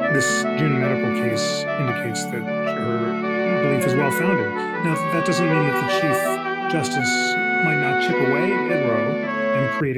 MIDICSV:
0, 0, Header, 1, 5, 480
1, 0, Start_track
1, 0, Key_signature, 2, "major"
1, 0, Tempo, 793651
1, 41, Time_signature, 3, 2, 24, 8
1, 1961, Tempo, 746269
1, 5321, Tempo, 765306
1, 6163, End_track
2, 0, Start_track
2, 0, Title_t, "Accordion"
2, 0, Program_c, 0, 21
2, 21, Note_on_c, 0, 74, 91
2, 251, Note_off_c, 0, 74, 0
2, 267, Note_on_c, 0, 76, 81
2, 475, Note_off_c, 0, 76, 0
2, 492, Note_on_c, 0, 76, 49
2, 507, Note_on_c, 0, 74, 75
2, 526, Note_off_c, 0, 76, 0
2, 1011, Note_on_c, 0, 76, 73
2, 1132, Note_on_c, 0, 78, 70
2, 1137, Note_off_c, 0, 76, 0
2, 1223, Note_off_c, 0, 74, 0
2, 1489, Note_on_c, 0, 74, 81
2, 1504, Note_off_c, 0, 78, 0
2, 1609, Note_on_c, 0, 76, 74
2, 1612, Note_off_c, 0, 74, 0
2, 1935, Note_off_c, 0, 76, 0
2, 1952, Note_on_c, 0, 74, 85
2, 2325, Note_on_c, 0, 73, 68
2, 2334, Note_off_c, 0, 74, 0
2, 2439, Note_on_c, 0, 71, 85
2, 2451, Note_off_c, 0, 73, 0
2, 2804, Note_on_c, 0, 69, 74
2, 2817, Note_off_c, 0, 71, 0
2, 2922, Note_on_c, 0, 71, 80
2, 2932, Note_off_c, 0, 69, 0
2, 3045, Note_on_c, 0, 73, 89
2, 3051, Note_off_c, 0, 71, 0
2, 3411, Note_on_c, 0, 71, 88
2, 3421, Note_off_c, 0, 73, 0
2, 3657, Note_on_c, 0, 74, 85
2, 3658, Note_off_c, 0, 71, 0
2, 3893, Note_on_c, 0, 76, 93
2, 3897, Note_off_c, 0, 74, 0
2, 4012, Note_off_c, 0, 76, 0
2, 4013, Note_on_c, 0, 79, 85
2, 4321, Note_off_c, 0, 79, 0
2, 4331, Note_on_c, 0, 79, 78
2, 4368, Note_off_c, 0, 79, 0
2, 4376, Note_on_c, 0, 78, 116
2, 5102, Note_on_c, 0, 71, 81
2, 5109, Note_off_c, 0, 78, 0
2, 5316, Note_off_c, 0, 71, 0
2, 5341, Note_on_c, 0, 71, 88
2, 5453, Note_off_c, 0, 71, 0
2, 5461, Note_on_c, 0, 74, 81
2, 5819, Note_off_c, 0, 74, 0
2, 5825, Note_on_c, 0, 73, 83
2, 6163, Note_off_c, 0, 73, 0
2, 6163, End_track
3, 0, Start_track
3, 0, Title_t, "Cello"
3, 0, Program_c, 1, 42
3, 36, Note_on_c, 1, 66, 98
3, 1014, Note_on_c, 1, 62, 66
3, 1023, Note_off_c, 1, 66, 0
3, 1484, Note_off_c, 1, 62, 0
3, 1488, Note_on_c, 1, 66, 99
3, 2919, Note_on_c, 1, 67, 114
3, 2929, Note_off_c, 1, 66, 0
3, 4372, Note_on_c, 1, 66, 112
3, 4381, Note_off_c, 1, 67, 0
3, 5797, Note_on_c, 1, 64, 94
3, 5806, Note_off_c, 1, 66, 0
3, 6163, Note_off_c, 1, 64, 0
3, 6163, End_track
4, 0, Start_track
4, 0, Title_t, "Ambient pad"
4, 0, Program_c, 2, 92
4, 0, Note_on_c, 2, 69, 88
4, 30, Note_on_c, 2, 62, 78
4, 35, Note_on_c, 2, 54, 80
4, 1469, Note_off_c, 2, 69, 0
4, 1472, Note_off_c, 2, 62, 0
4, 1475, Note_off_c, 2, 54, 0
4, 1497, Note_on_c, 2, 54, 78
4, 1497, Note_on_c, 2, 62, 72
4, 1500, Note_on_c, 2, 69, 88
4, 2919, Note_off_c, 2, 54, 0
4, 2920, Note_off_c, 2, 62, 0
4, 2921, Note_off_c, 2, 69, 0
4, 2930, Note_on_c, 2, 59, 66
4, 2931, Note_on_c, 2, 52, 83
4, 2935, Note_on_c, 2, 67, 86
4, 4348, Note_off_c, 2, 52, 0
4, 4350, Note_off_c, 2, 67, 0
4, 4368, Note_on_c, 2, 69, 88
4, 4373, Note_on_c, 2, 50, 81
4, 5772, Note_off_c, 2, 59, 0
4, 5789, Note_off_c, 2, 50, 0
4, 5796, Note_on_c, 2, 52, 86
4, 5799, Note_on_c, 2, 61, 81
4, 6163, Note_off_c, 2, 52, 0
4, 6163, Note_off_c, 2, 61, 0
4, 6163, Note_off_c, 2, 69, 0
4, 6163, End_track
5, 0, Start_track
5, 0, Title_t, "Steel-string acoustic guitar"
5, 0, Program_c, 3, 25
5, 0, Note_on_c, 3, 45, 76
5, 0, Note_on_c, 3, 52, 75
5, 0, Note_on_c, 3, 59, 54
5, 0, Note_on_c, 3, 61, 60
5, 59, Note_on_c, 3, 38, 61
5, 60, Note_on_c, 3, 66, 45
5, 76, Note_off_c, 3, 52, 0
5, 93, Note_off_c, 3, 61, 0
5, 94, Note_off_c, 3, 45, 0
5, 95, Note_off_c, 3, 59, 0
5, 172, Note_on_c, 3, 57, 56
5, 294, Note_on_c, 3, 62, 51
5, 409, Note_off_c, 3, 66, 0
5, 411, Note_on_c, 3, 66, 45
5, 528, Note_off_c, 3, 62, 0
5, 530, Note_on_c, 3, 62, 49
5, 656, Note_off_c, 3, 57, 0
5, 659, Note_on_c, 3, 57, 45
5, 768, Note_off_c, 3, 38, 0
5, 776, Note_on_c, 3, 38, 65
5, 778, Note_off_c, 3, 66, 0
5, 781, Note_on_c, 3, 66, 53
5, 901, Note_off_c, 3, 57, 0
5, 903, Note_on_c, 3, 57, 45
5, 1027, Note_off_c, 3, 62, 0
5, 1029, Note_on_c, 3, 62, 49
5, 1142, Note_off_c, 3, 66, 0
5, 1145, Note_on_c, 3, 66, 45
5, 1266, Note_off_c, 3, 62, 0
5, 1269, Note_on_c, 3, 62, 52
5, 1378, Note_off_c, 3, 57, 0
5, 1381, Note_on_c, 3, 57, 43
5, 1489, Note_off_c, 3, 38, 0
5, 1497, Note_on_c, 3, 38, 65
5, 1736, Note_off_c, 3, 57, 0
5, 1738, Note_on_c, 3, 57, 45
5, 1968, Note_off_c, 3, 62, 0
5, 1970, Note_on_c, 3, 62, 49
5, 2202, Note_off_c, 3, 66, 0
5, 2205, Note_on_c, 3, 66, 55
5, 2448, Note_off_c, 3, 62, 0
5, 2456, Note_on_c, 3, 62, 52
5, 2683, Note_off_c, 3, 57, 0
5, 2691, Note_on_c, 3, 57, 60
5, 2930, Note_on_c, 3, 52, 64
5, 2934, Note_off_c, 3, 38, 0
5, 2980, Note_off_c, 3, 57, 0
5, 2980, Note_off_c, 3, 66, 0
5, 2984, Note_off_c, 3, 62, 0
5, 3177, Note_on_c, 3, 55, 49
5, 3413, Note_on_c, 3, 59, 57
5, 3657, Note_on_c, 3, 64, 59
5, 3890, Note_off_c, 3, 59, 0
5, 3892, Note_on_c, 3, 59, 59
5, 4119, Note_off_c, 3, 55, 0
5, 4127, Note_on_c, 3, 55, 65
5, 4362, Note_off_c, 3, 52, 0
5, 4376, Note_on_c, 3, 47, 74
5, 4412, Note_off_c, 3, 55, 0
5, 4413, Note_off_c, 3, 64, 0
5, 4613, Note_on_c, 3, 57, 53
5, 4633, Note_off_c, 3, 59, 0
5, 4842, Note_on_c, 3, 59, 58
5, 5083, Note_on_c, 3, 62, 63
5, 5311, Note_off_c, 3, 59, 0
5, 5319, Note_on_c, 3, 59, 56
5, 5556, Note_off_c, 3, 57, 0
5, 5559, Note_on_c, 3, 57, 63
5, 5794, Note_off_c, 3, 47, 0
5, 5797, Note_on_c, 3, 45, 75
5, 5845, Note_off_c, 3, 59, 0
5, 5847, Note_off_c, 3, 62, 0
5, 6041, Note_off_c, 3, 57, 0
5, 6043, Note_on_c, 3, 57, 47
5, 6163, Note_off_c, 3, 45, 0
5, 6163, Note_off_c, 3, 57, 0
5, 6163, End_track
0, 0, End_of_file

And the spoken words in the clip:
this June medical case indicates that her belief is well founded. Now, that doesn't mean that the Chief Justice might not chip away at Roe and create